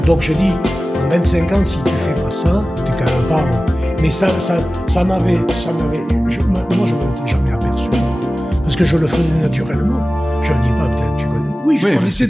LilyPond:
<<
  \new Staff \with { instrumentName = "FM electric piano" } { \time 4/4 \key f \major \tempo 4 = 99 <a c' e' f' c''>8. <a c' e' f' c''>16 r8 <a c' e' f' c''>8. <a c' e' f' c''>16 r8 <a c' e' f' c''>16 <a c' e' f' d''>16 <a c' e' f' a'>8 | <a c' e' f' c''>8. <a c' e' f' c''>16 r8 <a c' e' f' c''>8. <a c' e' f' c''>16 r8 <a c' e' f' c''>16 <a c' e' f' d''>16 <a c' e' f' a'>8 | r1 | r1 |
r1 | }
  \new Staff \with { instrumentName = "Analog synth pad" } { \time 4/4 \key f \major << { <g' a' e''>1~ | <g' a' e''>1 | <bes d' f'>1~ | <bes d' f'>1 |
<d a f' d'' a''>1 | } \\ { <f c'>1~ | <f c'>1 | r1 | <c g>1 |
r1 | } >> }
  \new Staff \with { instrumentName = "Clean electric guitar" } { \clef bass \time 4/4 \key f \major f16 f16 f16 a16 f'16 f16 c'16 f16 f16 f'16 c'16 f16 f16 f16 f16 f16 | f16 f16 f16 a16 f'16 f16 c'16 f16 f16 f'16 c'16 f16 f16 f16 f16 f16 | bes,16 bes,16 bes,16 d16 bes16 bes,16 f16 bes,16 bes,16 bes16 f16 bes,16 bes,16 bes,16 bes,16 bes,16 | c16 c16 c16 e16 c'16 c16 g16 c16 c16 c'16 g16 c16 c16 c16 c16 c16 |
d8 r2. r8 | }
  \new Staff \with { instrumentName = "Analog synth bass" } { \clef bass \time 4/4 \key f \major f,,8 f,,8 f,,8 f,,8 f,8 f,,8 f,8 f,,8 | f,,8 f,,8 f,,8 f,,8 c,8 c,8 f,,8 f,,8 | bes,,8 bes,,8 bes,,8 bes,,8 bes,8 bes,,8 bes,8 bes,,8 | c,8 c,8 c,8 c,8 g,,8 g,,8 c,8 c,8 |
d,2. r4 | }
  \new DrumStaff \with { instrumentName = "Drums" } \drummode { \time 4/4 <hh bd>8 hh16 hh16 <hh sn>8 hh16 hh16 <hh bd>8 <hh bd>16 hh16 <hh sn>8 hh16 hh16 | <hh bd>8 hh16 hh16 <hh sn>8 hh16 hh16 <hh bd>8 <hh bd>16 hh16 <hh sn>8 hh16 hh16 | <hh bd>8 hh16 hh16 <hh sn>8 hh16 hh16 <hh bd>8 <hh bd>16 hh16 <hh sn>8 hh16 hh16 | <hh bd>16 hh16 hh16 hh16 <hh sn>8 hh16 hh16 <hh bd>8 <hh bd>16 hh16 <hh sn>16 hh16 hh16 hh16 |
r4 r4 r4 r4 | }
>>